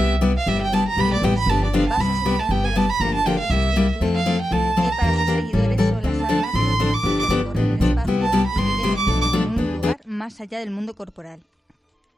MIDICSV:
0, 0, Header, 1, 4, 480
1, 0, Start_track
1, 0, Key_signature, 0, "major"
1, 0, Tempo, 252845
1, 1843, Time_signature, 4, 2, 24, 8
1, 18874, End_track
2, 0, Start_track
2, 0, Title_t, "Violin"
2, 0, Program_c, 0, 40
2, 705, Note_on_c, 0, 77, 86
2, 913, Note_on_c, 0, 76, 88
2, 941, Note_off_c, 0, 77, 0
2, 1160, Note_off_c, 0, 76, 0
2, 1172, Note_on_c, 0, 79, 102
2, 1401, Note_on_c, 0, 81, 88
2, 1429, Note_off_c, 0, 79, 0
2, 1650, Note_off_c, 0, 81, 0
2, 1670, Note_on_c, 0, 82, 96
2, 1896, Note_on_c, 0, 83, 109
2, 1925, Note_off_c, 0, 82, 0
2, 2138, Note_off_c, 0, 83, 0
2, 2156, Note_on_c, 0, 74, 83
2, 2359, Note_on_c, 0, 79, 97
2, 2387, Note_off_c, 0, 74, 0
2, 2609, Note_off_c, 0, 79, 0
2, 2620, Note_on_c, 0, 83, 105
2, 2837, Note_on_c, 0, 81, 93
2, 2865, Note_off_c, 0, 83, 0
2, 3087, Note_off_c, 0, 81, 0
2, 3126, Note_on_c, 0, 74, 56
2, 3321, Note_on_c, 0, 77, 92
2, 3350, Note_off_c, 0, 74, 0
2, 3569, Note_off_c, 0, 77, 0
2, 3586, Note_on_c, 0, 81, 96
2, 3799, Note_on_c, 0, 83, 94
2, 3827, Note_off_c, 0, 81, 0
2, 4539, Note_on_c, 0, 81, 84
2, 4568, Note_off_c, 0, 83, 0
2, 4760, Note_on_c, 0, 79, 83
2, 4789, Note_off_c, 0, 81, 0
2, 5026, Note_on_c, 0, 80, 94
2, 5055, Note_off_c, 0, 79, 0
2, 5251, Note_on_c, 0, 81, 81
2, 5280, Note_off_c, 0, 80, 0
2, 5499, Note_on_c, 0, 83, 109
2, 5527, Note_off_c, 0, 81, 0
2, 5705, Note_on_c, 0, 82, 85
2, 5734, Note_off_c, 0, 83, 0
2, 5950, Note_off_c, 0, 82, 0
2, 5962, Note_on_c, 0, 81, 99
2, 6187, Note_on_c, 0, 79, 88
2, 6215, Note_off_c, 0, 81, 0
2, 6413, Note_off_c, 0, 79, 0
2, 6424, Note_on_c, 0, 77, 88
2, 6652, Note_on_c, 0, 76, 87
2, 6680, Note_off_c, 0, 77, 0
2, 7502, Note_off_c, 0, 76, 0
2, 7876, Note_on_c, 0, 77, 89
2, 8321, Note_off_c, 0, 77, 0
2, 8380, Note_on_c, 0, 79, 91
2, 8583, Note_on_c, 0, 81, 89
2, 8611, Note_off_c, 0, 79, 0
2, 9338, Note_on_c, 0, 82, 91
2, 9367, Note_off_c, 0, 81, 0
2, 9806, Note_off_c, 0, 82, 0
2, 9823, Note_on_c, 0, 82, 92
2, 10007, Note_off_c, 0, 82, 0
2, 11753, Note_on_c, 0, 81, 85
2, 12212, Note_on_c, 0, 83, 97
2, 12241, Note_off_c, 0, 81, 0
2, 12431, Note_on_c, 0, 84, 95
2, 12460, Note_off_c, 0, 83, 0
2, 13172, Note_on_c, 0, 86, 94
2, 13201, Note_off_c, 0, 84, 0
2, 13645, Note_off_c, 0, 86, 0
2, 13657, Note_on_c, 0, 86, 95
2, 13845, Note_off_c, 0, 86, 0
2, 15600, Note_on_c, 0, 81, 92
2, 16026, Note_off_c, 0, 81, 0
2, 16072, Note_on_c, 0, 83, 96
2, 16288, Note_on_c, 0, 84, 101
2, 16316, Note_off_c, 0, 83, 0
2, 17015, Note_off_c, 0, 84, 0
2, 17035, Note_on_c, 0, 86, 97
2, 17462, Note_off_c, 0, 86, 0
2, 17490, Note_on_c, 0, 86, 103
2, 17613, Note_off_c, 0, 86, 0
2, 18874, End_track
3, 0, Start_track
3, 0, Title_t, "Steel-string acoustic guitar"
3, 0, Program_c, 1, 25
3, 0, Note_on_c, 1, 48, 70
3, 0, Note_on_c, 1, 55, 64
3, 0, Note_on_c, 1, 59, 74
3, 0, Note_on_c, 1, 64, 71
3, 0, Note_on_c, 1, 67, 87
3, 271, Note_off_c, 1, 48, 0
3, 273, Note_off_c, 1, 55, 0
3, 278, Note_off_c, 1, 64, 0
3, 279, Note_off_c, 1, 67, 0
3, 280, Note_off_c, 1, 59, 0
3, 402, Note_on_c, 1, 48, 90
3, 402, Note_on_c, 1, 55, 92
3, 412, Note_on_c, 1, 59, 95
3, 414, Note_on_c, 1, 64, 93
3, 414, Note_on_c, 1, 67, 95
3, 595, Note_off_c, 1, 48, 0
3, 595, Note_off_c, 1, 55, 0
3, 600, Note_off_c, 1, 59, 0
3, 601, Note_off_c, 1, 64, 0
3, 601, Note_off_c, 1, 67, 0
3, 886, Note_on_c, 1, 48, 68
3, 895, Note_on_c, 1, 59, 60
3, 898, Note_on_c, 1, 55, 72
3, 899, Note_on_c, 1, 64, 67
3, 902, Note_on_c, 1, 67, 69
3, 1227, Note_off_c, 1, 48, 0
3, 1231, Note_off_c, 1, 59, 0
3, 1233, Note_off_c, 1, 55, 0
3, 1233, Note_off_c, 1, 64, 0
3, 1235, Note_off_c, 1, 67, 0
3, 1376, Note_on_c, 1, 55, 88
3, 1377, Note_on_c, 1, 48, 85
3, 1387, Note_on_c, 1, 64, 97
3, 1390, Note_on_c, 1, 59, 97
3, 1391, Note_on_c, 1, 67, 102
3, 1561, Note_off_c, 1, 48, 0
3, 1561, Note_off_c, 1, 55, 0
3, 1567, Note_off_c, 1, 64, 0
3, 1568, Note_off_c, 1, 59, 0
3, 1569, Note_off_c, 1, 67, 0
3, 1849, Note_on_c, 1, 48, 73
3, 1855, Note_on_c, 1, 55, 72
3, 1861, Note_on_c, 1, 64, 74
3, 1862, Note_on_c, 1, 59, 79
3, 1864, Note_on_c, 1, 67, 74
3, 2188, Note_off_c, 1, 48, 0
3, 2191, Note_off_c, 1, 55, 0
3, 2194, Note_off_c, 1, 59, 0
3, 2194, Note_off_c, 1, 64, 0
3, 2195, Note_off_c, 1, 67, 0
3, 2337, Note_on_c, 1, 48, 92
3, 2345, Note_on_c, 1, 55, 83
3, 2347, Note_on_c, 1, 59, 92
3, 2351, Note_on_c, 1, 64, 92
3, 2352, Note_on_c, 1, 67, 105
3, 2521, Note_off_c, 1, 48, 0
3, 2525, Note_off_c, 1, 55, 0
3, 2526, Note_off_c, 1, 59, 0
3, 2528, Note_off_c, 1, 64, 0
3, 2529, Note_off_c, 1, 67, 0
3, 2836, Note_on_c, 1, 50, 70
3, 2836, Note_on_c, 1, 53, 70
3, 2842, Note_on_c, 1, 59, 60
3, 2845, Note_on_c, 1, 67, 71
3, 2846, Note_on_c, 1, 62, 72
3, 3161, Note_off_c, 1, 50, 0
3, 3161, Note_off_c, 1, 53, 0
3, 3164, Note_off_c, 1, 59, 0
3, 3165, Note_off_c, 1, 67, 0
3, 3166, Note_off_c, 1, 62, 0
3, 3293, Note_on_c, 1, 50, 92
3, 3297, Note_on_c, 1, 53, 95
3, 3302, Note_on_c, 1, 67, 96
3, 3304, Note_on_c, 1, 59, 96
3, 3304, Note_on_c, 1, 62, 101
3, 3479, Note_off_c, 1, 50, 0
3, 3481, Note_off_c, 1, 53, 0
3, 3483, Note_off_c, 1, 67, 0
3, 3484, Note_off_c, 1, 59, 0
3, 3484, Note_off_c, 1, 62, 0
3, 3788, Note_on_c, 1, 48, 63
3, 3789, Note_on_c, 1, 55, 64
3, 3795, Note_on_c, 1, 59, 65
3, 3803, Note_on_c, 1, 64, 68
3, 3806, Note_on_c, 1, 67, 62
3, 4117, Note_off_c, 1, 48, 0
3, 4117, Note_off_c, 1, 55, 0
3, 4120, Note_off_c, 1, 59, 0
3, 4124, Note_off_c, 1, 64, 0
3, 4126, Note_off_c, 1, 67, 0
3, 4271, Note_on_c, 1, 48, 81
3, 4275, Note_on_c, 1, 55, 79
3, 4284, Note_on_c, 1, 64, 84
3, 4285, Note_on_c, 1, 59, 94
3, 4290, Note_on_c, 1, 67, 88
3, 4448, Note_off_c, 1, 48, 0
3, 4450, Note_off_c, 1, 55, 0
3, 4454, Note_off_c, 1, 64, 0
3, 4455, Note_off_c, 1, 59, 0
3, 4457, Note_off_c, 1, 67, 0
3, 4749, Note_on_c, 1, 48, 55
3, 4749, Note_on_c, 1, 55, 64
3, 4752, Note_on_c, 1, 64, 62
3, 4755, Note_on_c, 1, 59, 62
3, 4761, Note_on_c, 1, 67, 64
3, 5077, Note_off_c, 1, 48, 0
3, 5077, Note_off_c, 1, 55, 0
3, 5079, Note_off_c, 1, 64, 0
3, 5081, Note_off_c, 1, 59, 0
3, 5083, Note_off_c, 1, 67, 0
3, 5230, Note_on_c, 1, 55, 91
3, 5234, Note_on_c, 1, 48, 82
3, 5238, Note_on_c, 1, 59, 86
3, 5247, Note_on_c, 1, 64, 87
3, 5252, Note_on_c, 1, 67, 89
3, 5407, Note_off_c, 1, 55, 0
3, 5409, Note_off_c, 1, 48, 0
3, 5411, Note_off_c, 1, 59, 0
3, 5416, Note_off_c, 1, 64, 0
3, 5418, Note_off_c, 1, 67, 0
3, 5714, Note_on_c, 1, 50, 68
3, 5716, Note_on_c, 1, 53, 68
3, 5723, Note_on_c, 1, 58, 67
3, 5729, Note_on_c, 1, 62, 70
3, 5730, Note_on_c, 1, 67, 68
3, 6040, Note_off_c, 1, 50, 0
3, 6041, Note_off_c, 1, 53, 0
3, 6045, Note_off_c, 1, 58, 0
3, 6048, Note_off_c, 1, 62, 0
3, 6048, Note_off_c, 1, 67, 0
3, 6187, Note_on_c, 1, 50, 84
3, 6194, Note_on_c, 1, 53, 84
3, 6196, Note_on_c, 1, 58, 84
3, 6202, Note_on_c, 1, 62, 94
3, 6207, Note_on_c, 1, 67, 92
3, 6366, Note_off_c, 1, 50, 0
3, 6370, Note_off_c, 1, 53, 0
3, 6371, Note_off_c, 1, 58, 0
3, 6374, Note_off_c, 1, 62, 0
3, 6376, Note_off_c, 1, 67, 0
3, 6667, Note_on_c, 1, 48, 59
3, 6672, Note_on_c, 1, 55, 62
3, 6677, Note_on_c, 1, 64, 66
3, 6679, Note_on_c, 1, 58, 63
3, 6686, Note_on_c, 1, 67, 64
3, 6997, Note_off_c, 1, 48, 0
3, 7000, Note_off_c, 1, 55, 0
3, 7002, Note_off_c, 1, 64, 0
3, 7003, Note_off_c, 1, 58, 0
3, 7006, Note_off_c, 1, 67, 0
3, 7135, Note_on_c, 1, 48, 83
3, 7140, Note_on_c, 1, 58, 98
3, 7147, Note_on_c, 1, 55, 96
3, 7150, Note_on_c, 1, 64, 88
3, 7154, Note_on_c, 1, 67, 93
3, 7321, Note_off_c, 1, 48, 0
3, 7323, Note_off_c, 1, 58, 0
3, 7327, Note_off_c, 1, 55, 0
3, 7328, Note_off_c, 1, 64, 0
3, 7330, Note_off_c, 1, 67, 0
3, 7612, Note_on_c, 1, 53, 67
3, 7620, Note_on_c, 1, 57, 71
3, 7623, Note_on_c, 1, 60, 75
3, 7626, Note_on_c, 1, 64, 69
3, 7629, Note_on_c, 1, 69, 73
3, 7950, Note_off_c, 1, 53, 0
3, 7954, Note_off_c, 1, 57, 0
3, 7956, Note_off_c, 1, 60, 0
3, 7957, Note_off_c, 1, 64, 0
3, 7958, Note_off_c, 1, 69, 0
3, 8082, Note_on_c, 1, 53, 89
3, 8086, Note_on_c, 1, 60, 88
3, 8087, Note_on_c, 1, 57, 91
3, 8093, Note_on_c, 1, 64, 87
3, 8099, Note_on_c, 1, 69, 94
3, 8275, Note_off_c, 1, 53, 0
3, 8276, Note_off_c, 1, 60, 0
3, 8277, Note_off_c, 1, 57, 0
3, 8280, Note_off_c, 1, 64, 0
3, 8283, Note_off_c, 1, 69, 0
3, 8570, Note_on_c, 1, 53, 63
3, 8578, Note_on_c, 1, 57, 61
3, 8579, Note_on_c, 1, 60, 57
3, 8585, Note_on_c, 1, 64, 69
3, 8591, Note_on_c, 1, 69, 76
3, 8909, Note_off_c, 1, 53, 0
3, 8913, Note_off_c, 1, 57, 0
3, 8914, Note_off_c, 1, 60, 0
3, 8917, Note_off_c, 1, 64, 0
3, 8920, Note_off_c, 1, 69, 0
3, 9047, Note_on_c, 1, 53, 88
3, 9051, Note_on_c, 1, 57, 88
3, 9060, Note_on_c, 1, 60, 92
3, 9061, Note_on_c, 1, 64, 90
3, 9062, Note_on_c, 1, 69, 93
3, 9238, Note_off_c, 1, 53, 0
3, 9239, Note_off_c, 1, 57, 0
3, 9244, Note_off_c, 1, 60, 0
3, 9244, Note_off_c, 1, 64, 0
3, 9245, Note_off_c, 1, 69, 0
3, 9545, Note_on_c, 1, 52, 60
3, 9553, Note_on_c, 1, 58, 67
3, 9566, Note_on_c, 1, 62, 68
3, 9574, Note_on_c, 1, 67, 73
3, 9877, Note_off_c, 1, 52, 0
3, 9882, Note_off_c, 1, 58, 0
3, 9888, Note_off_c, 1, 62, 0
3, 9892, Note_off_c, 1, 67, 0
3, 10008, Note_on_c, 1, 52, 80
3, 10019, Note_on_c, 1, 58, 92
3, 10022, Note_on_c, 1, 67, 92
3, 10027, Note_on_c, 1, 62, 89
3, 10198, Note_off_c, 1, 52, 0
3, 10204, Note_off_c, 1, 58, 0
3, 10206, Note_off_c, 1, 67, 0
3, 10208, Note_off_c, 1, 62, 0
3, 10496, Note_on_c, 1, 52, 51
3, 10498, Note_on_c, 1, 55, 60
3, 10502, Note_on_c, 1, 61, 61
3, 10502, Note_on_c, 1, 64, 65
3, 10509, Note_on_c, 1, 69, 65
3, 10834, Note_off_c, 1, 52, 0
3, 10835, Note_off_c, 1, 55, 0
3, 10837, Note_off_c, 1, 61, 0
3, 10837, Note_off_c, 1, 64, 0
3, 10840, Note_off_c, 1, 69, 0
3, 10967, Note_on_c, 1, 52, 78
3, 10975, Note_on_c, 1, 55, 86
3, 10975, Note_on_c, 1, 61, 77
3, 10985, Note_on_c, 1, 64, 82
3, 10985, Note_on_c, 1, 69, 102
3, 11158, Note_off_c, 1, 52, 0
3, 11162, Note_off_c, 1, 55, 0
3, 11163, Note_off_c, 1, 61, 0
3, 11167, Note_off_c, 1, 69, 0
3, 11168, Note_off_c, 1, 64, 0
3, 11461, Note_on_c, 1, 50, 71
3, 11465, Note_on_c, 1, 60, 76
3, 11466, Note_on_c, 1, 53, 58
3, 11472, Note_on_c, 1, 69, 70
3, 11475, Note_on_c, 1, 62, 72
3, 11796, Note_off_c, 1, 50, 0
3, 11799, Note_off_c, 1, 53, 0
3, 11799, Note_off_c, 1, 60, 0
3, 11802, Note_off_c, 1, 69, 0
3, 11803, Note_off_c, 1, 62, 0
3, 11935, Note_on_c, 1, 60, 89
3, 11938, Note_on_c, 1, 50, 85
3, 11939, Note_on_c, 1, 53, 88
3, 11948, Note_on_c, 1, 62, 97
3, 11949, Note_on_c, 1, 69, 96
3, 12123, Note_off_c, 1, 60, 0
3, 12124, Note_off_c, 1, 50, 0
3, 12125, Note_off_c, 1, 53, 0
3, 12129, Note_off_c, 1, 62, 0
3, 12130, Note_off_c, 1, 69, 0
3, 12429, Note_on_c, 1, 50, 60
3, 12432, Note_on_c, 1, 53, 65
3, 12434, Note_on_c, 1, 60, 66
3, 12442, Note_on_c, 1, 62, 65
3, 12448, Note_on_c, 1, 69, 65
3, 12760, Note_off_c, 1, 50, 0
3, 12762, Note_off_c, 1, 53, 0
3, 12763, Note_off_c, 1, 60, 0
3, 12767, Note_off_c, 1, 62, 0
3, 12770, Note_off_c, 1, 69, 0
3, 12898, Note_on_c, 1, 50, 84
3, 12900, Note_on_c, 1, 53, 84
3, 12910, Note_on_c, 1, 60, 95
3, 12911, Note_on_c, 1, 62, 93
3, 12919, Note_on_c, 1, 69, 97
3, 13085, Note_off_c, 1, 50, 0
3, 13086, Note_off_c, 1, 53, 0
3, 13091, Note_off_c, 1, 60, 0
3, 13091, Note_off_c, 1, 62, 0
3, 13095, Note_off_c, 1, 69, 0
3, 13389, Note_on_c, 1, 50, 67
3, 13393, Note_on_c, 1, 53, 72
3, 13398, Note_on_c, 1, 67, 79
3, 13401, Note_on_c, 1, 59, 65
3, 13401, Note_on_c, 1, 62, 72
3, 13721, Note_off_c, 1, 50, 0
3, 13723, Note_off_c, 1, 53, 0
3, 13725, Note_off_c, 1, 67, 0
3, 13727, Note_off_c, 1, 59, 0
3, 13727, Note_off_c, 1, 62, 0
3, 13853, Note_on_c, 1, 50, 83
3, 13856, Note_on_c, 1, 53, 87
3, 13864, Note_on_c, 1, 59, 96
3, 13868, Note_on_c, 1, 62, 102
3, 13870, Note_on_c, 1, 67, 102
3, 14042, Note_off_c, 1, 50, 0
3, 14044, Note_off_c, 1, 53, 0
3, 14048, Note_off_c, 1, 59, 0
3, 14050, Note_off_c, 1, 62, 0
3, 14051, Note_off_c, 1, 67, 0
3, 14355, Note_on_c, 1, 50, 62
3, 14358, Note_on_c, 1, 53, 63
3, 14358, Note_on_c, 1, 59, 67
3, 14362, Note_on_c, 1, 62, 68
3, 14362, Note_on_c, 1, 67, 63
3, 14684, Note_off_c, 1, 50, 0
3, 14685, Note_off_c, 1, 53, 0
3, 14685, Note_off_c, 1, 59, 0
3, 14687, Note_off_c, 1, 62, 0
3, 14688, Note_off_c, 1, 67, 0
3, 14822, Note_on_c, 1, 50, 91
3, 14828, Note_on_c, 1, 53, 97
3, 14840, Note_on_c, 1, 59, 86
3, 14841, Note_on_c, 1, 62, 97
3, 14848, Note_on_c, 1, 67, 99
3, 15007, Note_off_c, 1, 50, 0
3, 15010, Note_off_c, 1, 53, 0
3, 15016, Note_off_c, 1, 59, 0
3, 15016, Note_off_c, 1, 62, 0
3, 15020, Note_off_c, 1, 67, 0
3, 15318, Note_on_c, 1, 48, 72
3, 15327, Note_on_c, 1, 55, 74
3, 15332, Note_on_c, 1, 59, 81
3, 15338, Note_on_c, 1, 64, 77
3, 15342, Note_on_c, 1, 67, 80
3, 15645, Note_off_c, 1, 48, 0
3, 15650, Note_off_c, 1, 55, 0
3, 15652, Note_off_c, 1, 59, 0
3, 15655, Note_off_c, 1, 64, 0
3, 15657, Note_off_c, 1, 67, 0
3, 15799, Note_on_c, 1, 48, 99
3, 15805, Note_on_c, 1, 55, 95
3, 15811, Note_on_c, 1, 59, 91
3, 15812, Note_on_c, 1, 64, 108
3, 15815, Note_on_c, 1, 67, 99
3, 15975, Note_off_c, 1, 48, 0
3, 15978, Note_off_c, 1, 55, 0
3, 15981, Note_off_c, 1, 59, 0
3, 15982, Note_off_c, 1, 64, 0
3, 15983, Note_off_c, 1, 67, 0
3, 16275, Note_on_c, 1, 48, 67
3, 16283, Note_on_c, 1, 55, 62
3, 16288, Note_on_c, 1, 59, 70
3, 16290, Note_on_c, 1, 64, 74
3, 16296, Note_on_c, 1, 67, 72
3, 16603, Note_off_c, 1, 48, 0
3, 16607, Note_off_c, 1, 55, 0
3, 16610, Note_off_c, 1, 59, 0
3, 16610, Note_off_c, 1, 64, 0
3, 16614, Note_off_c, 1, 67, 0
3, 16765, Note_on_c, 1, 48, 86
3, 16765, Note_on_c, 1, 55, 101
3, 16771, Note_on_c, 1, 64, 101
3, 16772, Note_on_c, 1, 59, 96
3, 16782, Note_on_c, 1, 67, 109
3, 16937, Note_off_c, 1, 48, 0
3, 16937, Note_off_c, 1, 55, 0
3, 16940, Note_off_c, 1, 64, 0
3, 16941, Note_off_c, 1, 59, 0
3, 16946, Note_off_c, 1, 67, 0
3, 17221, Note_on_c, 1, 47, 68
3, 17227, Note_on_c, 1, 57, 67
3, 17230, Note_on_c, 1, 53, 68
3, 17234, Note_on_c, 1, 62, 79
3, 17234, Note_on_c, 1, 69, 83
3, 17555, Note_off_c, 1, 47, 0
3, 17558, Note_off_c, 1, 57, 0
3, 17560, Note_off_c, 1, 53, 0
3, 17562, Note_off_c, 1, 62, 0
3, 17562, Note_off_c, 1, 69, 0
3, 17711, Note_on_c, 1, 47, 92
3, 17715, Note_on_c, 1, 53, 100
3, 17717, Note_on_c, 1, 57, 101
3, 17717, Note_on_c, 1, 62, 93
3, 17727, Note_on_c, 1, 69, 104
3, 17890, Note_off_c, 1, 47, 0
3, 17892, Note_off_c, 1, 53, 0
3, 17893, Note_off_c, 1, 57, 0
3, 17893, Note_off_c, 1, 62, 0
3, 17898, Note_off_c, 1, 69, 0
3, 18178, Note_on_c, 1, 52, 68
3, 18182, Note_on_c, 1, 59, 67
3, 18184, Note_on_c, 1, 62, 66
3, 18190, Note_on_c, 1, 68, 67
3, 18514, Note_off_c, 1, 52, 0
3, 18515, Note_off_c, 1, 59, 0
3, 18516, Note_off_c, 1, 62, 0
3, 18519, Note_off_c, 1, 68, 0
3, 18655, Note_on_c, 1, 52, 100
3, 18662, Note_on_c, 1, 59, 90
3, 18665, Note_on_c, 1, 62, 97
3, 18671, Note_on_c, 1, 68, 106
3, 18841, Note_off_c, 1, 52, 0
3, 18844, Note_off_c, 1, 59, 0
3, 18846, Note_off_c, 1, 62, 0
3, 18849, Note_off_c, 1, 68, 0
3, 18874, End_track
4, 0, Start_track
4, 0, Title_t, "Upright bass"
4, 0, Program_c, 2, 32
4, 0, Note_on_c, 2, 36, 85
4, 692, Note_off_c, 2, 36, 0
4, 882, Note_on_c, 2, 31, 84
4, 1650, Note_off_c, 2, 31, 0
4, 1832, Note_on_c, 2, 35, 77
4, 2244, Note_off_c, 2, 35, 0
4, 2310, Note_on_c, 2, 33, 81
4, 2723, Note_off_c, 2, 33, 0
4, 2774, Note_on_c, 2, 31, 92
4, 3553, Note_off_c, 2, 31, 0
4, 3747, Note_on_c, 2, 36, 72
4, 4521, Note_off_c, 2, 36, 0
4, 4723, Note_on_c, 2, 31, 77
4, 5491, Note_off_c, 2, 31, 0
4, 5690, Note_on_c, 2, 31, 82
4, 6455, Note_off_c, 2, 31, 0
4, 6637, Note_on_c, 2, 36, 83
4, 7408, Note_off_c, 2, 36, 0
4, 7602, Note_on_c, 2, 41, 77
4, 8371, Note_off_c, 2, 41, 0
4, 8558, Note_on_c, 2, 36, 76
4, 9329, Note_off_c, 2, 36, 0
4, 9520, Note_on_c, 2, 40, 83
4, 10291, Note_off_c, 2, 40, 0
4, 10498, Note_on_c, 2, 33, 83
4, 11262, Note_off_c, 2, 33, 0
4, 11445, Note_on_c, 2, 38, 77
4, 12214, Note_off_c, 2, 38, 0
4, 12405, Note_on_c, 2, 33, 81
4, 13174, Note_off_c, 2, 33, 0
4, 13350, Note_on_c, 2, 31, 82
4, 13742, Note_off_c, 2, 31, 0
4, 13827, Note_on_c, 2, 31, 81
4, 14244, Note_off_c, 2, 31, 0
4, 14322, Note_on_c, 2, 33, 81
4, 14733, Note_off_c, 2, 33, 0
4, 14804, Note_on_c, 2, 35, 77
4, 15214, Note_off_c, 2, 35, 0
4, 15274, Note_on_c, 2, 36, 84
4, 16048, Note_off_c, 2, 36, 0
4, 16247, Note_on_c, 2, 31, 91
4, 17015, Note_off_c, 2, 31, 0
4, 17213, Note_on_c, 2, 35, 94
4, 17978, Note_off_c, 2, 35, 0
4, 18154, Note_on_c, 2, 40, 95
4, 18874, Note_off_c, 2, 40, 0
4, 18874, End_track
0, 0, End_of_file